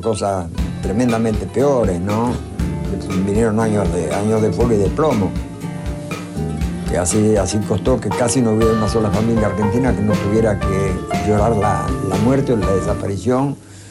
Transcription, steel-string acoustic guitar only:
0.58 F3 C4 F4 G4
0.83 C4 F4 G4
1.09 F3 C4 F4 G4
1.58 F3 C4 F4 G4
2.08 F3 C4 F4 G4
2.58 D3 F3 D4 F4 A4
2.84 D4 F4 A4
3.10 F3 D4 F4 A4
3.59 D3 F3 D4 F4 A4
4.10 F3 D4 F4 A4
4.34 D4 F4 A4
4.59 A#2 D3 F3 A#3 D4 A#4
4.84 F3 A#3 D4 A#4
5.10 F3 A#3 D4 A#4
5.36 F3 A#3 D4 A#4
5.60 A#2 D3 F3 A#3 D4 A#4
6.10 F3 A#3 D4 A#4
6.35 A#3 F4 G4
6.61 D#3 F3 A#3 F4 G4
6.86 A#3 F4 G4
7.10 F3 A#3 F4 G4
7.36 A#3 F4 G4
7.61 D#3 F3 A#3 F4 G4
8.11 F3 A#3 F4 G4
8.61 F3 G3 C4 F4 G4
8.86 C4 F4 G4
9.11 F3 G3 C4 F4 G4
9.61 G3 C4 F4 G4
9.86 C4 F4 G4
10.11 F3 G3 C4 F4 G4
10.36 C4 F4 G4
10.62 D3 F3 D4 F4 A4
10.87 D4 F4 A4
11.12 D3 F3 D4 F4 A4
11.64 F3 D4 F4 A4
11.88 D4 F4 A4
12.12 D3 F3 D4 F4 A4
12.39 D4 F4 A4
12.62 A#2 D3 F3 A#3 D4 A#4
12.88 F3 A#3 D4 A#4

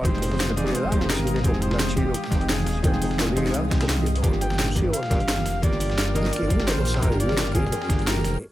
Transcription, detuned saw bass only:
0.05 F1
0.84 F1
0.92 F1
1.19 G#1
1.44 F1
2.32 F1
2.66 D#1
2.84 F1
3.54 C2
3.89 C2
4.24 G1
5.11 G1
5.46 F1
5.63 G1
6.42 G1
6.50 G1
6.77 A#1
7.03 G1
7.90 G1
8.25 F1

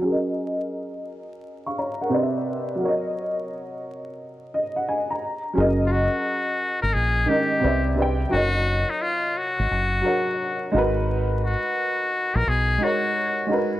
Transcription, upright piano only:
0.00 F#3 C#4
0.05 G#4 A#4
0.12 D#5
1.66 F5 C#6
1.78 C#5 A#5
2.01 A#4 F#5
2.09 C3 C4 B4
2.14 D5 D#5
2.22 E5
2.76 F#3 F#4
2.82 A#4 C#5
2.88 D#5
4.54 D#5
4.76 F#5
4.89 G#5
5.10 A#5
5.53 F#3 C#4 G#4
5.58 A#4 D#5
7.26 D#3 G#3 C#4
7.30 A#4 D#5
7.60 C3 C4 B4
7.65 D5 E5
7.95 C3 C4 B4
8.00 D5 G5
8.29 F#3 D#4 A#4
8.34 C#5 D#5
10.01 F#3 F#4 A#4
10.06 C#5 F#5
10.72 G#3 D#4 F#4
10.76 A#4 B4
12.78 G#3 D#4 F#4
12.83 A#4 C#5
13.47 G#3 D#4 F#4
13.51 A#4 B4

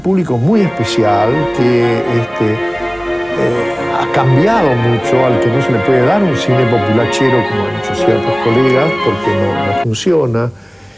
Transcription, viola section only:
0.54 F3 F4
0.79 F3 F4
1.04 F3 F4
1.29 F3 F4
1.54 F3 F4
1.79 F3 F4
2.05 F3 F4
2.30 F3 F4
2.55 F3 F4
2.79 F3 F4
3.03 F3 F4
3.28 F3 F4
3.53 F3 F4
3.78 F3 F4
4.01 F3 F4
4.27 F3 F4
4.52 D#3 C4
4.76 D#3 C4
5.02 F3 F4
5.27 F3 F4
5.51 F3 F4
5.77 F3 F4
6.01 F3 F4
6.24 F3 F4
6.49 G#3 F4
6.73 G#3 F4
6.98 G#3 F4
7.23 G#3 F4
7.48 G#3 F#4
7.73 G#3 F#4
7.97 G#3 F4
8.23 G#3 F4
8.49 G#3 F4
8.73 G#3 F4
8.98 G#3 F4
9.24 G#3 F4
9.48 B3 C#4
9.74 B3 C#4

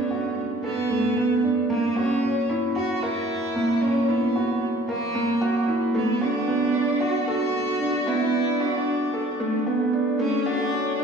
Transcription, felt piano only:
Already playing: A3 B3 D4 F#4 A4
0.11 F#4
0.64 A4
0.90 A3
1.17 B3
1.43 D4
1.70 A#3
1.96 F#4
2.23 C#4
2.49 E4
2.76 F#4
3.03 A#4
3.55 A#3
3.82 C#4
4.09 E4
4.36 F#4
4.89 A#4
5.15 A#3
5.41 F#4
5.68 E4
5.95 A3
6.21 F#4
6.48 B3
6.74 D4
7.01 F#4
7.27 A4
7.81 D4
8.07 B3
8.33 D4
8.60 F#4
9.14 A4
9.40 A3
9.66 B3
9.93 D4
10.19 A3
10.46 F#4
10.73 C#4
10.99 D4

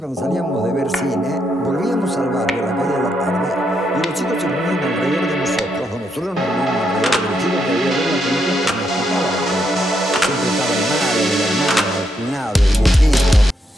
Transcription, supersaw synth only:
0.17 F#3 C#4 G#4 A4 E5
0.47 F#3 C#4 G#4 A4 E5
1.72 F#3 C#4 G#4 B4 F5
2.02 F#3 C#4 G#4 B4 F5
2.68 F#3 C#4 G#4 B4 F5
3.26 F#3 D4 A4 B4 E5
3.57 F#3 D4 A4 B4 E5
4.81 F#3 D4 A4 C#5 E5
5.11 F#3 D4 A4 C#5 E5
6.36 F#3 C#4 G#4 A4 E5
6.66 F#3 C#4 G#4 A4 E5
7.91 F#3 C#4 G#4 B4 F5
8.21 F#3 C#4 G#4 B4 F5
8.88 F#3 C#4 G#4 B4 F5
9.46 F#3 D4 A4 B4 E5
9.76 F#3 D4 A4 B4 E5
11.01 F#3 D4 A4 C#5 E5
11.31 F#3 D4 A4 C#5 E5
12.55 F#3 C#4 G#4 A4 E5
12.86 F#3 C#4 G#4 A4 E5

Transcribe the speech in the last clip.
cuando salíamos de ver cine, volvíamos al barrio a la calle de la tarde y los chicos se reunían alrededor de nosotros, o nosotros nos reuníamos alrededor del chico que había ido a ver la película porque nos contaba la película. Siempre estaba el malo, el hermano, el cuñado, el viejito,